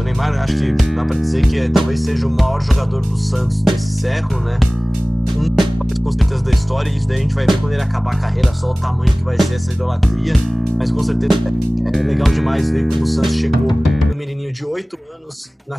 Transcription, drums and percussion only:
0.15 closed hi-hat
0.48 closed hi-hat
0.79 kick, closed hi-hat
1.12 closed hi-hat
1.43 kick, closed hi-hat
1.76 snare, closed hi-hat
2.07 closed hi-hat
2.39 kick, closed hi-hat
2.70 kick, closed hi-hat
3.03 closed hi-hat
3.36 closed hi-hat
3.67 snare, closed hi-hat
3.98 closed hi-hat
4.30 closed hi-hat
4.62 kick, closed hi-hat
4.94 closed hi-hat
5.27 snare, closed hi-hat
5.58 snare, closed hi-hat
5.89 closed hi-hat
6.21 kick, closed hi-hat
6.53 kick, closed hi-hat
6.85 closed hi-hat
7.16 closed hi-hat
7.48 snare, closed hi-hat
7.79 closed hi-hat
8.12 closed hi-hat
8.44 kick, closed hi-hat
8.76 closed hi-hat
9.07 kick, snare, closed hi-hat
9.39 snare, closed hi-hat
9.71 closed hi-hat
10.03 kick, closed hi-hat
10.35 kick, closed hi-hat
10.67 closed hi-hat
10.99 closed hi-hat
11.30 snare, closed hi-hat
11.62 closed hi-hat
11.94 closed hi-hat
12.25 kick, closed hi-hat
12.59 closed hi-hat
12.90 snare, closed hi-hat
13.23 snare
13.53 high tom
13.69 mid tom
13.85 mid tom
14.01 floor tom

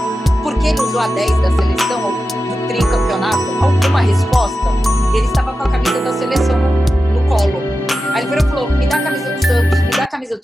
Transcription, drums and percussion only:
0.26 kick, closed hi-hat
0.77 closed hi-hat
1.28 closed hi-hat
1.59 cross-stick
1.79 clap, closed hi-hat
2.30 closed hi-hat
2.81 kick, closed hi-hat
3.32 closed hi-hat
3.82 clap, closed hi-hat
4.33 kick, closed hi-hat
4.84 closed hi-hat
5.35 kick, closed hi-hat
5.65 cross-stick
5.86 clap, closed hi-hat
6.36 closed hi-hat
6.87 kick, closed hi-hat
7.39 closed hi-hat
7.89 clap, closed hi-hat
8.40 kick, closed hi-hat
8.91 closed hi-hat
9.42 closed hi-hat
9.72 cross-stick
9.93 clap, closed hi-hat

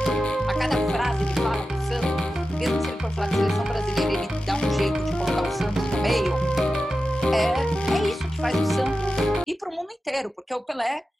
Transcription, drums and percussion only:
0.06 high conga, short guiro
0.24 short guiro
0.39 high conga, long guiro
0.71 high conga, short guiro
0.88 high conga, short guiro
1.04 high conga, high timbale, long guiro
1.21 high conga
1.37 high conga, high timbale, short guiro
1.54 high timbale, short guiro
1.70 high conga, high timbale, long guiro
2.02 high conga, high timbale, low timbale, short guiro
2.18 high conga, high timbale, short guiro
2.34 high conga, high timbale, long guiro
2.50 high conga
2.66 high conga, high timbale, short guiro
2.83 high timbale, short guiro
2.99 high conga, high timbale, long guiro
3.31 high conga, high timbale, low timbale, short guiro
3.48 high conga, high timbale, short guiro
3.65 high conga, high timbale, long guiro
3.97 high conga, high timbale, short guiro
4.14 high timbale, short guiro
4.30 high conga, high timbale, long guiro
4.62 high conga, high timbale, short guiro
4.78 high conga, high timbale, short guiro
4.95 high conga, high timbale, long guiro
5.11 high conga
5.27 high conga, high timbale, short guiro
5.45 high timbale, short guiro
5.60 high conga, high timbale, long guiro
5.76 high conga, high timbale
5.92 low conga, high timbale, short guiro
6.09 low conga, low timbale, short guiro
6.25 high conga, high timbale, long guiro
6.41 high conga
6.57 high conga, high timbale, short guiro
6.74 high timbale, short guiro
6.90 high conga, high timbale, long guiro
7.22 high conga, high timbale, short guiro
7.39 high conga, high timbale, short guiro
7.55 high conga, high timbale, long guiro
7.72 high conga
7.88 high conga, high timbale, short guiro
8.04 high timbale, short guiro
8.21 high conga, high timbale, long guiro
8.53 high conga, high timbale, low timbale, short guiro
8.70 high conga, high timbale, short guiro
8.86 high conga, high timbale, long guiro
9.18 high conga, high timbale, short guiro
9.35 high timbale, short guiro

